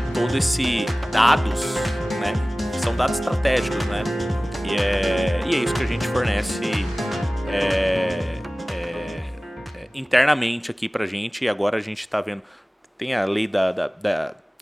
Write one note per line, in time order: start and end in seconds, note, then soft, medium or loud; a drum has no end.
0.00 1.61 C3 loud
0.00 0.14 F3 loud
0.00 7.19 G#3 medium
0.00 1.11 A#3 medium
0.00 0.13 C4 loud
0.00 0.13 F4 medium
0.00 7.19 F4 medium
0.00 0.13 G#4 medium
0.00 0.13 C5 loud
0.00 3.28 C5 medium
0.05 0.61 A#2 loud
0.05 mid tom medium
0.05 shekere soft
0.15 0.87 F3 loud
0.15 0.37 C4 medium
0.15 0.37 F4 medium
0.15 0.37 G#4 medium
0.15 0.37 C5 medium
0.15 open hi-hat medium
0.15 high conga medium
0.15 low conga medium
0.29 muted conga soft
0.29 djembe tone medium
0.29 shekere medium
0.39 0.49 C4 medium
0.39 0.49 F4 medium
0.39 1.91 F4 medium
0.39 0.49 G#4 medium
0.39 0.49 C5 loud
0.39 kick loud
0.39 mid tom medium
0.39 low conga loud
0.39 shekere medium
0.53 low conga medium
0.53 shekere soft
0.64 0.76 A#1 medium
0.64 2.58 G#3 medium
0.64 open hi-hat medium
0.64 djembe slap medium
0.64 djembe tone medium
0.78 0.85 C4 medium
0.78 0.85 F4 medium
0.78 0.85 G#4 medium
0.78 0.85 C5 medium
0.78 muted conga soft
0.78 low conga medium
0.78 shekere medium
0.88 1.12 F3 loud
0.88 kick loud
0.88 clap loud
0.88 shekere medium
1.03 1.59 A#1 medium
1.03 djembe slap loud
1.03 shekere soft
1.13 1.36 F3 medium
1.13 1.35 C4 medium
1.13 1.35 F4 medium
1.13 1.35 G#4 medium
1.13 1.35 F5 loud
1.13 open hi-hat medium
1.13 muted conga soft
1.27 high conga medium
1.27 shekere medium
1.37 1.67 F3 medium
1.37 1.72 C4 medium
1.37 1.73 F4 medium
1.37 1.72 G#4 medium
1.37 1.72 C5 loud
1.37 kick loud
1.37 shekere medium
1.51 djembe slap medium
1.51 muted conga medium
1.51 shekere soft
1.62 3.56 C3 loud
1.62 open hi-hat medium
1.75 2.02 A#1 medium
1.75 1.85 F3 loud
1.75 2.08 C4 loud
1.75 2.08 F4 medium
1.75 2.08 G#4 medium
1.75 2.08 C5 loud
1.75 mid tom medium
1.75 shekere medium
1.86 2.09 F3 loud
1.86 kick medium
1.86 clap loud
1.86 muted conga soft
1.86 djembe tone medium
1.86 high conga loud
1.86 shekere medium
2.00 2.45 A#2 loud
2.00 mid tom medium
2.00 shekere soft
2.10 2.82 F3 loud
2.10 2.32 C4 medium
2.10 2.32 F4 medium
2.10 2.32 G#4 medium
2.10 2.32 C5 medium
2.10 open hi-hat medium
2.10 high conga loud
2.10 low conga medium
2.24 muted conga soft
2.24 djembe tone medium
2.24 shekere medium
2.35 2.44 C4 medium
2.35 2.44 F4 medium
2.35 3.86 F4 medium
2.35 2.44 G#4 medium
2.35 2.44 C5 medium
2.35 kick loud
2.35 high conga loud
2.35 shekere medium
2.49 2.68 A#1 medium
2.49 shekere soft
2.59 4.53 G#3 medium
2.59 open hi-hat medium
2.59 high conga medium
2.59 djembe tone medium
2.73 3.05 F2 loud
2.73 2.80 C4 medium
2.73 2.80 F4 medium
2.73 2.80 G#4 medium
2.73 2.80 C5 medium
2.73 open hi-hat medium
2.73 muted conga soft
2.73 shekere medium
2.83 3.07 F3 loud
2.83 kick medium
2.83 clap loud
2.83 high conga medium
2.83 shekere medium
2.97 low conga medium
2.97 shekere soft
3.08 3.19 F1 medium
3.08 3.31 F3 medium
3.08 3.30 C4 loud
3.08 3.30 F4 medium
3.08 3.30 G#4 medium
3.08 3.30 F5 loud
3.08 open hi-hat medium
3.08 muted conga medium
3.08 high conga medium
3.22 shekere medium
3.32 3.66 A#1 loud
3.32 3.62 F3 medium
3.32 3.68 C4 loud
3.32 3.68 F4 medium
3.32 3.68 G#4 medium
3.32 7.19 A#4 loud
3.32 3.68 C5 loud
3.32 kick loud
3.32 shekere medium
3.46 muted conga medium
3.46 shekere soft
3.57 5.51 C3 loud
3.57 open hi-hat medium
3.71 3.97 A#1 medium
3.71 3.80 F3 loud
3.71 4.03 C4 loud
3.71 4.03 F4 medium
3.71 4.03 G#4 loud
3.71 4.03 C5 loud
3.71 mid tom medium
3.71 shekere medium
3.81 4.04 F3 loud
3.81 kick loud
3.81 clap loud
3.81 muted conga soft
3.81 high conga loud
3.81 djembe tone loud
3.81 shekere medium
3.95 4.51 A#2 loud
3.95 mid tom medium
3.95 shekere soft
4.05 4.77 F3 loud
4.05 4.27 C4 medium
4.05 4.27 F4 medium
4.05 4.27 G#4 medium
4.05 4.27 C5 medium
4.05 open hi-hat medium
4.05 high conga loud
4.05 low conga loud
4.20 muted conga medium
4.20 djembe tone medium
4.20 shekere medium
4.30 4.40 C4 medium
4.30 5.81 F4 medium
4.30 4.40 F4 medium
4.30 4.40 G#4 medium
4.30 4.40 C5 loud
4.30 kick loud
4.30 mid tom loud
4.30 low conga loud
4.30 shekere medium
4.44 low conga loud
4.44 shekere soft
4.54 4.66 A#1 medium
4.54 6.73 G#3 medium
4.54 open hi-hat medium
4.54 djembe slap medium
4.54 djembe tone medium
4.68 4.76 C4 medium
4.68 4.76 F4 medium
4.68 4.76 G#4 medium
4.68 4.76 C5 medium
4.68 muted conga soft
4.68 low conga medium
4.68 shekere medium
4.79 5.02 F3 loud
4.79 kick loud
4.79 clap loud
4.79 shekere medium
4.93 5.49 A#1 loud
4.93 djembe slap loud
4.93 shekere soft
5.03 5.26 F3 medium
5.03 5.25 C4 loud
5.03 5.25 F4 medium
5.03 5.25 G#4 medium
5.03 5.25 F5 loud
5.03 open hi-hat medium
5.03 muted conga medium
5.17 high conga medium
5.17 shekere medium
5.27 5.57 F3 medium
5.27 5.63 C4 loud
5.27 5.63 F4 medium
5.27 5.63 G#4 medium
5.27 5.63 C5 loud
5.27 kick loud
5.27 shekere medium
5.41 muted conga medium
5.41 djembe slap medium
5.41 shekere soft
5.52 7.28 C3 loud
5.52 open hi-hat medium
5.66 5.92 A#1 medium
5.66 5.75 F3 loud
5.66 5.98 C4 loud
5.66 5.98 F4 medium
5.66 5.98 G#4 medium
5.66 5.98 C5 loud
5.66 mid tom medium
5.66 shekere medium
5.76 6.00 F3 loud
5.76 kick loud
5.76 clap loud
5.76 muted conga soft
5.76 djembe tone loud
5.76 high conga loud
5.76 shekere medium
5.90 6.35 A#2 loud
5.90 mid tom medium
5.90 shekere soft
6.00 6.48 F3 loud
6.00 6.23 C4 medium
6.00 6.23 F4 medium
6.00 6.23 G#4 medium
6.00 6.23 C5 medium
6.00 open hi-hat medium
6.00 djembe slap medium
6.00 high conga medium
6.00 low conga loud
6.14 muted conga medium
6.14 djembe tone medium
6.14 shekere medium
6.25 6.35 C4 medium
6.25 6.35 F4 medium
6.25 7.12 F4 medium
6.25 6.35 G#4 medium
6.25 6.35 C5 loud
6.25 kick loud
6.25 high tom medium
6.25 high conga loud
6.25 shekere medium
6.39 clap soft
6.39 high tom medium
6.39 shekere soft
6.49 7.28 F3 medium
6.49 open hi-hat medium
6.49 high tom medium
6.49 high conga loud
6.49 djembe tone medium
6.63 6.71 C4 medium
6.63 6.71 F4 medium
6.63 6.71 G#4 medium
6.63 6.71 C5 medium
6.63 open hi-hat medium
6.63 mid tom medium
6.63 muted conga soft
6.63 shekere medium
6.74 6.97 G#3 medium
6.74 kick loud
6.74 clap loud
6.74 mid tom medium
6.74 high conga medium
6.74 shekere medium
6.88 6.96 G#1 medium
6.88 low conga medium
6.88 shekere soft
6.98 7.28 G#3 loud
6.98 7.20 C4 medium
6.98 7.20 F4 medium
6.98 7.20 G#4 medium
6.98 7.20 F5 loud
6.98 mid tom loud
6.98 open hi-hat loud
6.98 muted conga medium
6.98 high conga medium
7.12 7.21 F2 medium
7.12 8.64 F4 loud
7.12 clap medium
7.12 mid tom medium
7.12 shekere medium
7.23 7.57 A#1 loud
7.23 11.09 G#3 medium
7.23 7.61 A#3 medium
7.23 11.09 C#4 medium
7.23 7.58 C#4 medium
7.23 7.58 D#4 medium
7.23 9.16 D#4 medium
7.23 7.58 G#4 medium
7.23 11.09 C5 medium
7.23 7.58 C5 loud
7.23 kick loud
7.23 shekere medium
7.37 muted conga medium
7.37 shekere soft
7.47 9.41 F3 loud
7.61 7.87 A#1 medium
7.61 7.71 A#3 loud
7.61 7.93 C#4 loud
7.61 7.93 D#4 medium
7.61 7.93 G#4 medium
7.61 7.93 C5 loud
7.61 mid tom medium
7.61 shekere medium
7.71 7.96 A#3 loud
7.71 kick loud
7.71 clap loud
7.71 muted conga soft
7.71 high conga medium
7.71 djembe tone loud
7.71 shekere medium
7.85 8.42 A#2 loud
7.85 mid tom medium
7.85 shekere soft
7.96 8.69 A#3 loud
7.96 8.18 C#4 medium
7.96 8.18 D#4 medium
7.96 8.18 G#4 medium
7.96 8.18 C5 medium
7.96 djembe slap medium
7.96 high conga loud
7.96 low conga loud
8.10 muted conga soft
8.10 djembe tone medium
8.10 shekere medium
8.20 8.30 C#4 medium
8.20 8.30 D#4 medium
8.20 8.30 G#4 medium
8.20 9.48 A#4 medium
8.20 8.30 C5 medium
8.20 kick loud
8.20 mid tom medium
8.20 low conga loud
8.20 shekere medium
8.34 low conga loud
8.34 shekere soft
8.45 8.56 C#2 medium
8.45 10.19 C#4 medium
8.45 djembe slap medium
8.45 djembe tone medium
8.59 8.66 C#4 medium
8.59 8.66 D#4 medium
8.59 8.66 G#4 medium
8.59 8.66 C5 medium
8.59 muted conga soft
8.59 low conga loud
8.59 shekere medium
8.69 8.93 A#3 loud
8.69 kick loud
8.69 clap loud
8.69 shekere medium
8.83 9.39 A#1 medium
8.83 djembe slap loud
8.83 shekere soft
8.93 9.18 A#3 medium
8.93 9.15 C#4 medium
8.93 9.15 D#4 medium
8.93 9.15 G#4 medium
8.93 9.15 D#5 loud
8.93 muted conga medium
9.07 high conga medium
9.07 shekere medium
9.18 9.56 A#3 medium
9.18 11.11 F4 medium
9.18 kick loud
9.42 11.18 F3 loud
9.57 9.83 A#1 medium
9.57 9.66 A#3 loud
9.57 mid tom medium
9.66 kick loud
9.66 clap loud
9.66 djembe tone loud
9.81 10.25 A#2 medium
9.81 mid tom medium
9.91 10.64 A#3 loud
10.05 djembe tone medium
10.15 11.43 A#4 medium
10.15 kick loud
10.30 10.48 C#2 medium
10.40 12.14 C#4 medium
10.40 djembe tone medium
10.54 10.85 F2 medium
10.64 10.88 A#3 loud
10.64 kick loud
10.64 clap loud
10.88 11.00 F1 medium
10.88 12.81 A#3 medium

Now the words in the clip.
todo esse dados, né? que são dados estratégicos. Né? E, é, e é isso que a gente fornece é, é, é, internamente aqui para a gente. E agora a gente está vendo. Tem a lei da, da, da